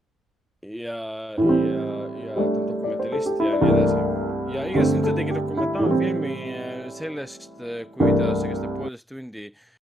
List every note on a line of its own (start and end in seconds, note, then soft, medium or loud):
1.38 3.64 A2 soft
1.38 3.64 E3 soft
1.45 2.35 G3 soft
1.45 3.69 C4 soft
2.36 3.66 G3 soft
2.36 3.66 A3 soft
2.36 3.51 D4 soft
2.84 3.01 D5 soft
2.99 3.18 C5 soft
3.12 3.39 A4 soft
3.26 3.50 G4 soft
3.40 3.57 E4 soft
3.53 3.71 D4 soft
3.62 5.82 C2 soft
3.62 4.73 G2 soft
3.62 5.82 E3 soft
3.68 4.75 A3 soft
3.68 5.86 A#3 soft
3.72 5.87 D4 soft
4.74 5.83 G2 soft
4.74 5.84 D3 soft
4.74 5.84 G3 soft
4.74 5.85 A3 soft
4.74 5.85 C4 soft
5.04 5.42 A4 soft
5.31 5.73 G4 soft
5.57 5.95 E4 soft
5.79 7.98 A2 soft
5.84 7.99 E3 soft
5.84 8.01 G3 soft
5.91 8.04 C4 soft
8.00 8.89 C2 soft
8.00 8.89 G2 soft
8.00 8.89 E3 soft
8.00 8.89 A3 soft
8.00 8.89 A#3 soft
8.00 8.89 D4 soft